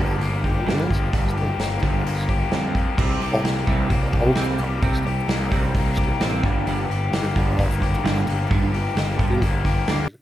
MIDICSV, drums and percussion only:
0, 0, Header, 1, 2, 480
1, 0, Start_track
1, 0, Tempo, 460123
1, 1179, Time_signature, 4, 2, 24, 8
1, 10515, End_track
2, 0, Start_track
2, 0, Title_t, "Drums"
2, 220, Note_on_c, 9, 46, 57
2, 325, Note_off_c, 9, 46, 0
2, 460, Note_on_c, 9, 36, 73
2, 469, Note_on_c, 9, 46, 46
2, 565, Note_off_c, 9, 36, 0
2, 573, Note_off_c, 9, 46, 0
2, 711, Note_on_c, 9, 46, 59
2, 716, Note_on_c, 9, 38, 101
2, 816, Note_off_c, 9, 46, 0
2, 820, Note_off_c, 9, 38, 0
2, 944, Note_on_c, 9, 36, 80
2, 952, Note_on_c, 9, 46, 50
2, 1049, Note_off_c, 9, 36, 0
2, 1057, Note_off_c, 9, 46, 0
2, 1182, Note_on_c, 9, 36, 108
2, 1186, Note_on_c, 9, 46, 67
2, 1287, Note_off_c, 9, 36, 0
2, 1290, Note_off_c, 9, 46, 0
2, 1433, Note_on_c, 9, 46, 43
2, 1537, Note_off_c, 9, 46, 0
2, 1664, Note_on_c, 9, 46, 61
2, 1668, Note_on_c, 9, 38, 101
2, 1768, Note_off_c, 9, 46, 0
2, 1772, Note_off_c, 9, 38, 0
2, 1906, Note_on_c, 9, 36, 83
2, 1909, Note_on_c, 9, 46, 49
2, 2011, Note_off_c, 9, 36, 0
2, 2014, Note_off_c, 9, 46, 0
2, 2153, Note_on_c, 9, 46, 63
2, 2258, Note_off_c, 9, 46, 0
2, 2387, Note_on_c, 9, 36, 71
2, 2387, Note_on_c, 9, 46, 49
2, 2491, Note_off_c, 9, 46, 0
2, 2492, Note_off_c, 9, 36, 0
2, 2623, Note_on_c, 9, 46, 64
2, 2628, Note_on_c, 9, 38, 98
2, 2728, Note_off_c, 9, 46, 0
2, 2732, Note_off_c, 9, 38, 0
2, 2868, Note_on_c, 9, 36, 85
2, 2874, Note_on_c, 9, 46, 50
2, 2972, Note_off_c, 9, 36, 0
2, 2978, Note_off_c, 9, 46, 0
2, 3110, Note_on_c, 9, 36, 113
2, 3115, Note_on_c, 9, 49, 119
2, 3214, Note_off_c, 9, 36, 0
2, 3219, Note_off_c, 9, 49, 0
2, 3350, Note_on_c, 9, 46, 51
2, 3454, Note_off_c, 9, 46, 0
2, 3596, Note_on_c, 9, 46, 76
2, 3600, Note_on_c, 9, 38, 106
2, 3700, Note_off_c, 9, 46, 0
2, 3704, Note_off_c, 9, 38, 0
2, 3831, Note_on_c, 9, 46, 55
2, 3832, Note_on_c, 9, 36, 87
2, 3935, Note_off_c, 9, 46, 0
2, 3936, Note_off_c, 9, 36, 0
2, 4071, Note_on_c, 9, 36, 87
2, 4071, Note_on_c, 9, 46, 70
2, 4175, Note_off_c, 9, 36, 0
2, 4175, Note_off_c, 9, 46, 0
2, 4310, Note_on_c, 9, 46, 50
2, 4311, Note_on_c, 9, 36, 79
2, 4414, Note_off_c, 9, 46, 0
2, 4416, Note_off_c, 9, 36, 0
2, 4541, Note_on_c, 9, 46, 71
2, 4545, Note_on_c, 9, 38, 100
2, 4645, Note_off_c, 9, 46, 0
2, 4650, Note_off_c, 9, 38, 0
2, 4792, Note_on_c, 9, 46, 55
2, 4897, Note_off_c, 9, 46, 0
2, 5032, Note_on_c, 9, 46, 77
2, 5034, Note_on_c, 9, 36, 119
2, 5137, Note_off_c, 9, 46, 0
2, 5138, Note_off_c, 9, 36, 0
2, 5285, Note_on_c, 9, 46, 56
2, 5389, Note_off_c, 9, 46, 0
2, 5517, Note_on_c, 9, 46, 75
2, 5521, Note_on_c, 9, 38, 102
2, 5621, Note_off_c, 9, 46, 0
2, 5625, Note_off_c, 9, 38, 0
2, 5756, Note_on_c, 9, 36, 89
2, 5758, Note_on_c, 9, 46, 56
2, 5860, Note_off_c, 9, 36, 0
2, 5862, Note_off_c, 9, 46, 0
2, 5995, Note_on_c, 9, 36, 88
2, 6000, Note_on_c, 9, 46, 82
2, 6100, Note_off_c, 9, 36, 0
2, 6104, Note_off_c, 9, 46, 0
2, 6233, Note_on_c, 9, 36, 83
2, 6234, Note_on_c, 9, 46, 60
2, 6337, Note_off_c, 9, 36, 0
2, 6338, Note_off_c, 9, 46, 0
2, 6474, Note_on_c, 9, 46, 80
2, 6478, Note_on_c, 9, 38, 94
2, 6578, Note_off_c, 9, 46, 0
2, 6583, Note_off_c, 9, 38, 0
2, 6713, Note_on_c, 9, 36, 99
2, 6715, Note_on_c, 9, 46, 64
2, 6817, Note_off_c, 9, 36, 0
2, 6819, Note_off_c, 9, 46, 0
2, 6957, Note_on_c, 9, 46, 85
2, 7061, Note_off_c, 9, 46, 0
2, 7209, Note_on_c, 9, 46, 49
2, 7313, Note_off_c, 9, 46, 0
2, 7440, Note_on_c, 9, 46, 79
2, 7444, Note_on_c, 9, 38, 106
2, 7544, Note_off_c, 9, 46, 0
2, 7548, Note_off_c, 9, 38, 0
2, 7678, Note_on_c, 9, 36, 91
2, 7683, Note_on_c, 9, 46, 57
2, 7782, Note_off_c, 9, 36, 0
2, 7787, Note_off_c, 9, 46, 0
2, 7917, Note_on_c, 9, 36, 93
2, 7927, Note_on_c, 9, 46, 78
2, 8021, Note_off_c, 9, 36, 0
2, 8031, Note_off_c, 9, 46, 0
2, 8157, Note_on_c, 9, 36, 78
2, 8165, Note_on_c, 9, 46, 56
2, 8261, Note_off_c, 9, 36, 0
2, 8269, Note_off_c, 9, 46, 0
2, 8400, Note_on_c, 9, 46, 72
2, 8404, Note_on_c, 9, 38, 103
2, 8505, Note_off_c, 9, 46, 0
2, 8509, Note_off_c, 9, 38, 0
2, 8652, Note_on_c, 9, 46, 51
2, 8757, Note_off_c, 9, 46, 0
2, 8877, Note_on_c, 9, 36, 112
2, 8887, Note_on_c, 9, 46, 72
2, 8981, Note_off_c, 9, 36, 0
2, 8991, Note_off_c, 9, 46, 0
2, 9119, Note_on_c, 9, 46, 49
2, 9223, Note_off_c, 9, 46, 0
2, 9354, Note_on_c, 9, 46, 73
2, 9358, Note_on_c, 9, 38, 101
2, 9458, Note_off_c, 9, 46, 0
2, 9463, Note_off_c, 9, 38, 0
2, 9590, Note_on_c, 9, 36, 92
2, 9598, Note_on_c, 9, 46, 58
2, 9694, Note_off_c, 9, 36, 0
2, 9702, Note_off_c, 9, 46, 0
2, 9828, Note_on_c, 9, 36, 82
2, 9832, Note_on_c, 9, 46, 75
2, 9932, Note_off_c, 9, 36, 0
2, 9937, Note_off_c, 9, 46, 0
2, 10066, Note_on_c, 9, 36, 86
2, 10073, Note_on_c, 9, 46, 63
2, 10170, Note_off_c, 9, 36, 0
2, 10177, Note_off_c, 9, 46, 0
2, 10302, Note_on_c, 9, 46, 73
2, 10306, Note_on_c, 9, 38, 105
2, 10407, Note_off_c, 9, 46, 0
2, 10411, Note_off_c, 9, 38, 0
2, 10515, End_track
0, 0, End_of_file